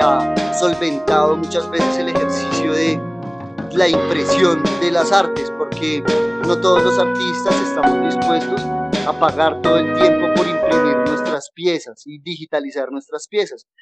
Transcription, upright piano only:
0.00 0.69 D#4 medium
0.00 1.09 F4 medium
0.00 0.68 D#5 medium
0.00 1.10 F5 loud
1.07 1.76 G#3 medium
1.07 2.47 F4 medium
1.07 1.82 G#4 medium
1.80 2.14 C4 medium
1.80 2.17 C5 medium
2.15 2.50 C#4 medium
2.15 3.54 C#5 medium
2.51 3.54 A#3 soft
2.51 3.54 C#4 soft
2.51 3.54 F4 medium
3.93 4.97 C#3 soft
3.93 4.97 F#3 soft
3.93 4.98 A#3 medium
3.93 4.28 C#4 medium
3.93 4.27 C#5 medium
4.29 4.98 C#4 medium
4.29 5.03 C#5 medium
4.99 6.04 A#3 medium
4.99 6.03 A#4 medium
6.05 6.39 A#4 medium
6.10 6.42 A#3 medium
6.41 6.77 A#3 medium
6.41 6.79 A#4 medium
6.76 7.51 B4 medium
6.81 7.47 B3 medium
7.48 7.84 C#4 medium
7.48 7.82 C#5 medium
7.83 8.33 C#3 soft
7.83 8.33 F#3 soft
7.83 8.34 B3 medium
7.83 9.25 F#4 medium
7.83 9.23 F#5 loud
9.64 10.67 D#3 soft
9.64 10.67 G#3 soft
9.64 10.68 B3 medium
9.64 9.98 D#4 medium
9.64 9.99 D#5 loud
10.01 10.61 D#4 medium
10.01 10.60 D#5 loud
10.63 10.70 C#5 medium
10.71 11.34 B3 medium
10.71 11.34 B4 medium

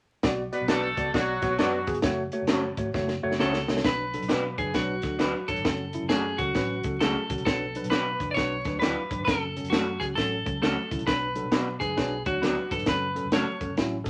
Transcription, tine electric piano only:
0.23 0.42 B3 loud
0.23 0.42 F#4 medium
0.23 0.42 D5 loud
0.52 0.63 B3 medium
0.52 0.63 F#4 medium
0.52 0.63 D5 medium
0.68 0.87 B3 medium
0.68 0.87 F#4 medium
0.68 0.87 D5 medium
0.97 1.08 B3 medium
0.97 1.08 F#4 medium
0.97 1.08 D5 medium
1.14 1.32 B3 medium
1.14 1.32 F#4 medium
1.14 1.33 D5 medium
1.42 1.53 B3 loud
1.42 1.53 F#4 medium
1.42 1.53 C#5 loud
1.60 1.78 B3 loud
1.60 1.78 F#4 medium
1.60 1.78 D5 loud
1.87 1.98 B3 medium
1.87 1.98 F#4 medium
1.87 1.98 G#4 medium
2.04 2.22 A3 loud
2.04 2.22 F#4 medium
2.04 2.22 C#5 loud
2.33 2.43 A3 medium
2.33 2.44 F#4 medium
2.33 2.43 C#5 medium
2.50 2.68 A3 medium
2.50 2.68 F#4 medium
2.50 2.68 C#5 medium
2.78 2.88 A3 medium
2.78 2.89 F#4 medium
2.78 2.89 C#5 medium
2.94 3.13 A3 medium
2.94 3.13 F#4 medium
2.94 3.13 C#5 medium
3.23 3.33 A3 loud
3.23 3.34 F#4 medium
3.23 3.34 C#5 loud
3.40 3.58 A3 loud
3.40 3.58 F#4 medium
3.40 3.58 C#5 loud
3.69 3.79 A3 medium
3.69 3.79 F#4 medium
3.69 3.79 C#5 medium
3.85 4.03 F#3 medium
3.85 4.03 D4 medium
3.85 4.03 B4 medium
4.13 4.24 F#3 medium
4.13 4.24 D4 medium
4.13 4.24 A4 medium
4.30 4.48 F#3 medium
4.30 4.49 D4 medium
4.30 4.48 B4 medium
4.58 4.69 F#3 medium
4.58 4.69 D4 medium
4.58 4.69 B4 medium
4.75 4.93 F#3 medium
4.75 4.93 D4 medium
4.75 4.93 B4 medium
5.04 5.14 F#3 medium
5.04 5.14 D4 medium
5.04 5.14 A4 medium
5.20 5.39 F#3 medium
5.20 5.39 D4 medium
5.20 5.39 B4 medium
5.49 5.60 F#3 medium
5.49 5.60 D4 medium
5.49 5.60 C#5 medium
5.66 5.84 F#3 medium
5.66 5.84 C#4 medium
5.66 5.84 A4 medium
5.94 6.05 F#3 medium
5.94 6.05 C#4 medium
5.94 6.05 E4 medium
6.12 6.30 F#3 medium
6.12 6.30 C#4 medium
6.12 6.30 A4 medium
6.40 6.50 F#3 medium
6.40 6.51 C#4 medium
6.40 6.51 A4 medium
6.56 6.74 F#3 medium
6.56 6.75 C#4 medium
6.56 6.75 B4 loud
6.85 6.95 F#3 medium
6.85 6.96 C#4 medium
6.85 6.96 A4 medium
7.01 7.19 F#3 medium
7.01 7.20 C#4 medium
7.01 7.19 G#4 medium
7.30 7.40 F#3 medium
7.30 7.41 C#4 medium
7.30 7.41 F#4 medium
7.46 7.64 F#3 medium
7.46 7.65 D4 medium
7.46 7.65 B4 medium
7.76 7.86 F#3 medium
7.76 7.86 D4 medium
7.76 7.86 B4 medium
7.92 8.10 F#3 medium
7.92 8.10 D4 medium
7.92 8.10 B4 medium
8.21 8.31 F#3 medium
8.21 8.31 D4 medium
8.21 8.31 B4 medium
8.38 8.56 F#3 medium
8.38 8.56 D4 medium
8.38 8.56 B4 loud
8.67 8.77 F#3 medium
8.67 8.77 D4 medium
8.67 8.77 B4 medium
8.84 9.01 F#3 medium
8.84 9.01 D4 medium
8.84 9.01 E4 medium
9.11 9.21 F#3 medium
9.11 9.22 D4 medium
9.11 9.22 B4 medium
9.28 9.46 F#3 medium
9.28 9.46 C#4 medium
9.28 9.46 A4 medium
9.57 9.67 F#3 medium
9.57 9.67 C#4 medium
9.57 9.67 A4 medium
9.74 9.91 F#3 medium
9.74 9.91 C#4 medium
9.74 9.92 A4 medium
10.02 10.12 F#3 medium
10.02 10.12 C#4 medium
10.02 10.12 F#4 medium
10.17 10.36 F#3 medium
10.17 10.36 C#4 medium
10.17 10.36 A4 loud
10.45 10.56 F#3 medium
10.45 10.56 C#4 medium
10.45 10.56 A4 medium
10.62 10.80 F#3 medium
10.62 10.81 C#4 medium
10.62 10.80 A4 medium
10.91 11.02 F#3 medium
10.91 11.02 C#4 medium
10.91 11.02 E4 medium
11.08 11.26 F#3 medium
11.08 11.26 D4 medium
11.08 11.26 B4 medium
11.36 11.46 F#3 medium
11.36 11.46 D4 medium
11.36 11.47 A4 medium
11.52 11.71 F#3 medium
11.52 11.71 D4 medium
11.52 11.71 B4 medium
11.81 11.92 F#3 medium
11.81 11.92 D4 medium
11.81 11.92 B4 medium
11.97 12.16 F#3 medium
11.97 12.16 D4 medium
11.97 12.16 B4 medium
12.26 12.37 F#3 medium
12.26 12.37 D4 medium
12.26 12.37 C#5 medium
12.42 12.61 F#3 medium
12.42 12.61 D4 medium
12.42 12.61 B4 medium
12.72 12.82 F#3 medium
12.72 12.82 D4 medium
12.72 12.82 B4 medium
12.87 13.06 F#3 medium
12.87 13.06 C#4 medium
12.87 13.06 A4 medium
13.15 13.26 F#3 medium
13.15 13.26 C#4 medium
13.15 13.26 A4 medium
13.33 13.51 F#3 medium
13.33 13.51 C#4 medium
13.33 13.51 A4 medium
13.61 13.72 F#3 medium
13.61 13.72 C#4 medium
13.61 13.72 A4 medium
13.77 13.96 F#3 medium
13.77 13.96 C#4 medium
13.77 13.96 E4 medium
14.04 14.10 F#3 medium
14.04 14.10 C#4 medium
14.04 14.10 A4 medium

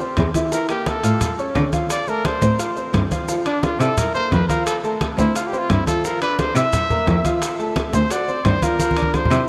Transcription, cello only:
0.17 0.25 E2 medium
1.04 1.12 A2 medium
1.55 1.63 D3 medium
2.41 2.49 A2 medium
2.93 3.01 G2 medium
3.80 3.88 C3 medium
4.31 4.39 F2 medium
5.18 5.26 D2 medium
5.70 5.78 G2 medium
6.55 6.63 C3 medium
7.07 7.15 F2 medium
7.93 8.01 D2 medium
8.45 8.53 G2 medium
9.31 9.39 C3 loud

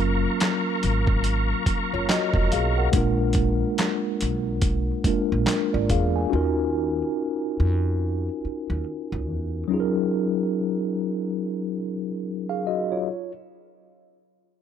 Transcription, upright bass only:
0.00 0.24 F#1 medium
0.84 1.51 G#1 medium
1.67 muted upright bass stroke soft
1.94 2.07 F#1 medium
2.35 2.48 F1 medium
2.53 2.86 B1 medium
2.94 3.62 A#1 loud
4.22 4.90 B1 medium
5.05 muted upright bass stroke soft
5.32 5.45 A#1 medium
5.74 5.92 G#1 medium
5.91 6.24 E2 medium
6.33 7.01 D#2 medium
7.60 8.27 F2 medium
8.45 muted upright bass stroke soft
8.70 8.83 D#2 medium
9.12 9.29 C#2 medium
9.29 9.62 E2 loud

